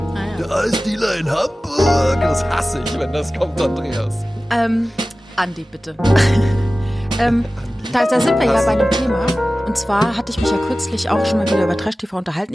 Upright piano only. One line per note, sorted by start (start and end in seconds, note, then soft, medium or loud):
0.00 1.79 E3 soft
0.00 1.77 A#3 soft
0.00 1.77 D#4 soft
0.00 1.77 G#4 soft
0.73 1.58 C5 soft
1.26 2.02 A#4 soft
1.78 6.01 A#3 soft
1.78 6.04 D#4 soft
1.78 6.04 G4 medium
1.78 6.04 G#4 medium
1.86 2.17 F5 medium
2.22 3.20 D#5 medium
3.55 6.04 C4 soft
3.55 6.05 F4 soft
3.55 6.05 A#4 soft
5.99 8.17 F3 medium
5.99 8.16 A#3 soft
6.06 8.21 C#4 medium
6.06 8.23 G4 medium
8.00 8.18 D#5 medium
8.14 10.35 E3 soft
8.14 10.37 A#3 soft
8.21 10.39 C4 soft
8.26 10.41 G4 medium
8.26 8.60 E5 medium
8.54 8.92 C#5 medium
8.80 9.04 C5 medium
9.10 9.27 B4 medium
9.37 9.79 A#4 medium
10.43 11.50 D#4 medium
10.43 11.88 G4 medium
10.43 11.17 A#4 medium
11.09 11.88 D#3 soft
11.09 11.88 G#3 soft
11.09 11.88 A#3 soft
11.14 11.49 C#5 medium
11.14 11.88 G5 soft
11.51 11.88 D#4 medium
11.51 11.88 G#4 medium
11.51 11.88 C5 medium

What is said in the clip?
Ah, ja. Der Eisdealer in Hamburg, das hasse ich, wenn das kommt, Andreas. Ähm, Andi, bitte. ähm, Andi. da, da sind wir ja bei einem Thema. Und zwar hatte ich mich ja kürzlich auch schon mal wieder über Trash TV unterhalten.